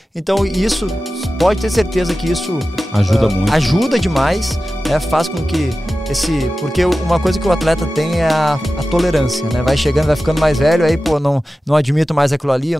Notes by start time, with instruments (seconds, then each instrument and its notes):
0.34 sub bass E1, string section G3 F#5 D6, fm electric piano B3 E4 F#4, kick, closed hi-hat
0.39 fm electric piano G4 D5
0.54 closed hi-hat
0.71 snare, closed hi-hat
0.87 sub bass B1, fm electric piano B3 E4 F#4 G4 D5, closed hi-hat
1.06 closed hi-hat
1.20 sub bass E1, fm electric piano B3 E4 F#4, kick, closed hi-hat
1.25 fm electric piano G4 E5
1.32 sub bass B1
1.40 snare, closed hi-hat
1.58 closed hi-hat
1.72 sub bass E1, fm electric piano B3 E4 F#4, kick, closed hi-hat
1.76 fm electric piano G4 D5
1.92 closed hi-hat
2.09 snare, closed hi-hat
2.23 sub bass B1, fm electric piano B3 E4 F#4, closed hi-hat
2.28 fm electric piano G4 D5
2.44 closed hi-hat
2.61 kick, closed hi-hat
2.78 snare, closed hi-hat
2.96 closed hi-hat
3.10 sub bass E1, fm electric piano B3 E4 F#4, kick, closed hi-hat
3.15 fm electric piano G4 D5
3.30 closed hi-hat
3.47 snare, closed hi-hat
3.63 sub bass B1, fm electric piano B3 E4 F#4 G4 D5, closed hi-hat
3.82 closed hi-hat
3.96 sub bass E1, fm electric piano B3 E4 F#4, kick, closed hi-hat
4.01 fm electric piano G4 E5
4.08 sub bass B1
4.16 snare, closed hi-hat
4.34 closed hi-hat
4.48 sub bass E1, fm electric piano B3 E4 F#4, kick, closed hi-hat
4.52 fm electric piano G4 D5
4.68 closed hi-hat
4.85 snare, closed hi-hat
5.01 sub bass B1, fm electric piano B3 E4 F#4 G4 D5, closed hi-hat
5.20 closed hi-hat
5.35 sub bass E2, fm electric piano B3 E4 F#4 G4 C#5, kick, closed hi-hat
5.54 snare, closed hi-hat
5.71 sub bass D1, closed hi-hat
5.85 sub bass F#1, fm electric piano A3 E4 F#4, string section A3 G#5 C#6, kick, closed hi-hat
5.90 fm electric piano G#4 C#5
6.06 closed hi-hat
6.23 snare, closed hi-hat
6.39 sub bass C#2, fm electric piano A3 E4 F#4 G#4 C#5, closed hi-hat
6.58 closed hi-hat
6.72 sub bass F#1, fm electric piano A3 E4 F#4, kick, closed hi-hat
6.77 fm electric piano G#4 D#5
6.84 sub bass C#2
6.92 snare, closed hi-hat
7.09 closed hi-hat
7.23 sub bass F#1, fm electric piano A3 E4 F#4, kick, closed hi-hat
7.28 fm electric piano G#4 C#5
7.44 closed hi-hat
7.61 snare, closed hi-hat
7.75 sub bass C#2, fm electric piano A3 E4 F#4, closed hi-hat
7.80 fm electric piano G#4 C#5
7.96 closed hi-hat
8.13 kick, closed hi-hat
8.30 snare, closed hi-hat
8.47 closed hi-hat
8.61 sub bass F#1, fm electric piano A3 E4 F#4, kick, closed hi-hat
8.66 fm electric piano G#4 C#5
8.82 closed hi-hat
8.99 snare, closed hi-hat
9.15 sub bass C#2, fm electric piano A3 E4 F#4 G#4 C#5, closed hi-hat
9.34 closed hi-hat
9.48 sub bass F#1, fm electric piano A3 E4 F#4, kick, closed hi-hat
9.52 fm electric piano G#4 D#5
9.60 sub bass C#2
9.68 snare, closed hi-hat
9.85 closed hi-hat
9.99 sub bass F#1, fm electric piano A3 E4 F#4, kick, closed hi-hat
10.04 fm electric piano G#4 C#5
10.20 kick, closed hi-hat
10.37 snare, closed hi-hat
10.51 sub bass C#2, fm electric piano A3 E4 F#4, closed hi-hat
10.56 fm electric piano G#4 C#5
10.72 closed hi-hat
10.89 kick, closed hi-hat
11.06 sub bass A1, snare, closed hi-hat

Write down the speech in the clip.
Então, isso pode ter certeza que isso Ajuda ah, muito. Ajuda demais, né? faz com que esse. Porque uma coisa que o atleta tem é a, a tolerância, né? Vai chegando, vai ficando mais velho, aí, pô, não, não admito mais aquilo ali, eu